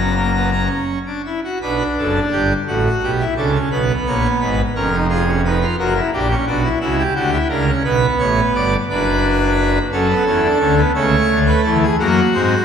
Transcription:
Already playing: F#1 F#2 A#5
0.00 B3
0.16 A#3
0.35 B3
0.53 C#4
1.06 D4
1.25 E4
1.44 F#4
1.61 B1 B2 D4 B4
1.98 F#1 F#2 A4
2.32 G1 G2 G4
2.67 A1 A2 F#4
3.03 B1 B2 G4
3.20 E4
3.36 C#2 C#3 D4 A4
3.55 C#4
3.71 B1 B2 B3 B4
4.07 A#1 A#2 C#5
4.40 G#1 G#2 B4
4.75 F1 F2 C#4 A#4
4.92 D#4
5.09 F4 G#4
5.27 C#4
5.45 D#4 B4
5.62 F4
5.79 F#1 F#2 F#4 A#4
5.96 E4
6.13 A#1 A#2 D4 G4
6.30 C#4
6.46 B1 B2 D4 F#4
6.63 E4
6.81 C#2 C#3 E4 F#4
6.99 G4
7.15 D2 D3 F#4 G4
7.32 E4
7.49 C#2 C#3 D4 A#4
7.67 C#4
7.84 B1 B2 B3 B4
8.19 A1 A2 C#5
8.54 G1 G2 D5
8.90 F#1 F#2 D4 B4
9.92 F#2 F#3 C#4 A4
10.09 B3
10.26 E2 E3 C#4
10.43 D4
10.59 D2 D3 C#4
10.77 B3
10.94 C#2 C#3 A3 C#5
11.30 D2 D3
11.47 B4
11.64 E2 E3 A4
11.82 G#4
11.99 F#2 F#3 A#3 F#4
12.33 G#2 G#3 C4

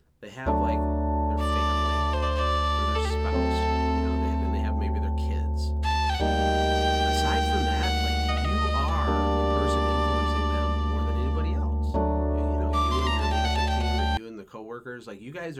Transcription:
0.46 D2 F#3 A3 D4
1.40 D5
2.13 C5
2.22 C5 D5
2.37 D5
2.95 A4
3.05 G4
3.10 A4
3.32 F#3 A3 C4
5.84 A5
6.10 G5
6.14 F#5
6.19 D2 G3 A#3 D#4 G5
7.82 F#5
8.29 D#5
8.37 F#5
8.45 D#5
8.88 D5
9.07 G3 A#3 D4
11.94 D2 F#3 A3 D4
12.74 D6
12.91 C6 D6
13.00 C6
13.07 A#5
13.21 A5
13.33 G5
13.45 F#5
13.57 A5
13.69 G5
13.82 F#5
13.98 G5

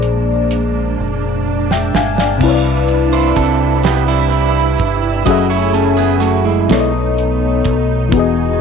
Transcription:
Already playing: A#1 A#2 G#3 A#3 D4 G#4 C5 D5
0.02 closed hi-hat
0.51 closed hi-hat
1.00 F1
1.71 E5 G5, snare
1.95 G1 F5 G#5, snare
2.18 D5 F5, snare
2.38 C2 C3 C4 E4 B4, kick, crash
2.43 E4 B4
2.48 C#5
2.55 D5
2.88 closed hi-hat
3.13 E4 C5
3.36 C2 C4 A4, kick, closed hi-hat
3.83 B3 G4, snare, closed hi-hat
4.08 G3 E4
4.32 closed hi-hat
4.78 G1, kick, closed hi-hat
5.26 F#1 F#3 A3 C#4 F#4 G#4 D#5 G#5, kick, closed hi-hat
5.30 A4 E5
5.50 E4 C#5
5.73 C#4 A4, closed hi-hat
5.97 B3 G#4
6.20 A3 F#4, closed hi-hat
6.45 G#3 E4
6.69 B1 B2 A3 B3 D#4 A4 C#5, snare, closed hi-hat
6.74 D5
6.80 D#5
7.18 closed hi-hat
7.64 B1, kick, closed hi-hat
8.09 E3 B3, kick, closed hi-hat
8.13 E1 E3 F#4 G#4
8.19 D#5

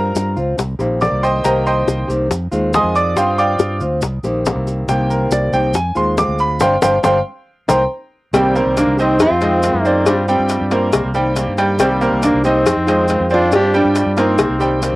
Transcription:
Already playing: G2 G3 C4 F4 A#4 A#5
0.15 G2, high bongo, maracas
0.36 C#2 C4 F4, maracas
0.58 C2, muted steel-string acoustic guitar stroke, high bongo, maracas
0.79 A#1 D#3 A#3 C4 G4, high bongo, maracas
1.01 D#3 A#3 C4 G4 D5 D6, high bongo, low bongo, maracas
1.12 C2
1.23 C5 D#5 G5 C6, high bongo, maracas
1.44 C2 C3 D#3 A#3 C4 G4 A#4 D#5 G5 A#5, high bongo, maracas
1.66 C5 D#5 G5 C6, maracas
1.87 C2, high bongo, maracas
2.08 C2 D#3 A#3 C4 G4, maracas
2.30 F2, muted steel-string acoustic guitar stroke, high bongo, maracas
2.51 D#2 D#3 G#3 C4 F4, maracas
2.73 G#3 C4 F4 D#5 G#5 C6 D#6, high bongo, low bongo, maracas
2.83 F2
2.95 D5 D6, maracas
3.16 G2 G3 C4 F4 C5 F5 G5 C6, high bongo, maracas
3.38 D5 F5 G5 D6, high bongo, maracas
3.59 G2, high bongo, maracas
3.81 D2 C4 F4, maracas
4.02 C2, muted steel-string acoustic guitar stroke, high bongo, maracas
4.23 A#1 D#3 A#3 C4 G4, high bongo, maracas
4.46 D#3 A#3 C4 G4, high bongo, low bongo, maracas
4.55 C2
4.67 high bongo, maracas
4.88 C2 C3 D#3 A#3 C4 G4 G5, high bongo, maracas
5.10 A#4, maracas
5.30 C2 D5, high bongo, maracas
5.52 C2 D#3 A#3 C4 G4 G5, maracas
5.74 F2 G#5, muted steel-string acoustic guitar stroke, high bongo, maracas
5.95 D#2 D#3 G#3 C4 F4 C6, maracas
6.17 G#3 C4 F4 D6, high bongo, low bongo, maracas
6.28 D2
6.39 B5, maracas
6.60 G1 G3 C4 D4 F5 G5 C6, low bongo, maracas
6.82 G1 G3 C4 D4 F5 G5 C6, low bongo, maracas
7.03 G1 G3 C4 D4 F5 G5 C6, low bongo, maracas
7.68 C2 A#3 C4 D#4 G5 A#5 C6, low bongo, maracas
8.33 C2 C3 D#3 G3 A#3 C4 G4 G5, cowbell, maracas
8.55 A#3 A#4 C5, maracas
8.65 C2
8.77 A#3 D4, cowbell, maracas
8.87 C2
8.97 D#3 A#3 C4 D#4 G4 C5 D#5, maracas
9.19 F2 C4 F4, muted steel-string acoustic guitar stroke, cowbell, maracas
9.30 F2
9.41 D#3 G#3 C4 F4 C5 D#5, cowbell, maracas
9.62 D#3 G#3 C4 F4, cowbell, maracas
9.74 F#2
9.80 A#3
9.85 C4 D#4 C5 D5, maracas
10.06 G2 G3 C4 D4 F4, cowbell, maracas
10.28 G3 C4 G4 G5, maracas
10.39 G2
10.49 cowbell, maracas
10.61 G2
10.70 A#3 C4 F4 A#4 C5, cowbell, maracas
10.92 C2, muted steel-string acoustic guitar stroke, cowbell, maracas
11.04 C2
11.14 D#3 G3 A#3 C4 G4 G5, maracas
11.36 D#3 A#3 C4 G4, cowbell, maracas
11.48 G2
11.58 G3 G4 G5, cowbell, maracas
11.78 C2 C3 D#3 G3 A#3 C4 G4 G5, cowbell, maracas
12.01 A#3 A#4 C5, maracas
12.12 C2
12.23 A#3 D4, cowbell, maracas
12.34 C2
12.44 D#3 A#3 C4 D#4 G4 C5 D#5, maracas
12.65 F2, muted steel-string acoustic guitar stroke, cowbell, maracas
12.76 F2
12.86 D#3 G#3 C4 F4 C5 D#5, cowbell, maracas
13.08 D#3 G#3 C4 F4, cowbell, maracas
13.20 F2
13.30 C4 D4 F4 C5 D5, maracas
13.51 G2 G3 C4 D4 F4 G4, cowbell, maracas
13.74 G3 D4 G4 G5, maracas
13.84 G2
13.95 cowbell, maracas
14.06 G2
14.17 A#3 C4 D#4 F4 A#4 C5, cowbell, maracas
14.38 C2, muted steel-string acoustic guitar stroke, cowbell, maracas
14.49 C2
14.59 D#3 G3 A#3 C4 G4 G5, maracas
14.81 D#3 A#3 C4 G4, cowbell, maracas

